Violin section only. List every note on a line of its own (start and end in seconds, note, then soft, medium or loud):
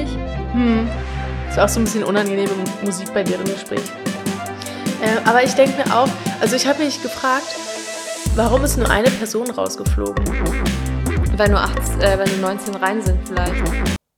0.06 0.14 B4 medium
0.17 0.24 F4 medium
0.26 0.34 E5 medium
0.37 0.44 G4 medium
0.46 0.54 G4 medium
0.57 0.64 G4 medium
0.66 0.74 F5 medium
0.77 0.84 G4 medium
0.86 0.94 E5 medium
0.97 1.04 G4 medium
1.06 1.14 G4 medium
1.17 1.24 G5 medium
1.26 1.34 G4 medium
1.37 1.44 G4 medium
1.46 1.54 F5 medium
1.57 1.64 G4 medium
1.66 1.74 E5 medium
1.77 1.84 G4 medium
1.86 1.94 C5 medium
1.97 2.04 E4 medium
2.06 2.14 E4 medium
2.17 2.24 E4 medium
2.26 2.34 D5 medium
2.37 2.44 E4 medium
2.46 2.54 C5 medium
2.57 2.64 E4 medium
2.66 2.74 E4 medium
2.77 2.84 E5 medium
2.86 2.94 E4 medium
2.97 3.04 E4 medium
3.06 3.14 C5 medium
3.17 3.24 E4 medium
3.26 3.34 B4 medium
3.37 3.44 E4 medium
3.46 3.54 D5 loud
3.57 3.64 G4 medium
3.66 3.74 G4 medium
3.77 3.84 G4 medium
3.86 3.94 E5 medium
3.97 4.04 G4 medium
4.06 4.14 D5 medium
4.17 4.24 G4 medium
4.26 4.34 G4 medium
4.37 4.44 F5 medium
4.46 4.54 G4 medium
4.57 4.64 G4 medium
4.66 4.74 D5 medium
4.77 4.84 G4 medium
4.86 4.94 C5 medium
4.97 5.04 G4 medium
5.06 5.14 F5 medium
5.17 5.24 F4 medium
5.26 5.34 F4 medium
5.37 5.44 F4 medium
5.46 5.54 G5 medium
5.57 5.64 F4 medium
5.66 5.74 F5 medium
5.77 5.84 F4 medium
5.86 5.94 F5 medium
5.97 6.04 F4 medium
6.06 6.14 F4 medium
6.17 6.24 F4 medium
6.26 6.34 G5 medium
6.37 6.44 F4 medium
6.46 6.54 F5 medium
6.57 6.64 F4 medium
6.66 6.74 E5 loud
6.77 6.84 E4 medium
6.86 6.94 E4 medium
6.97 7.04 E4 medium
7.06 7.14 E5 loud
7.17 7.24 E4 medium
7.26 7.34 E4 medium
7.37 7.44 E4 medium
7.46 7.54 E5 loud
7.57 7.64 E4 medium
7.66 7.74 E5 loud
7.77 7.84 E4 medium
7.86 7.94 E5 loud
7.97 8.04 E4 medium
8.06 8.14 E5 loud
8.17 8.24 E4 medium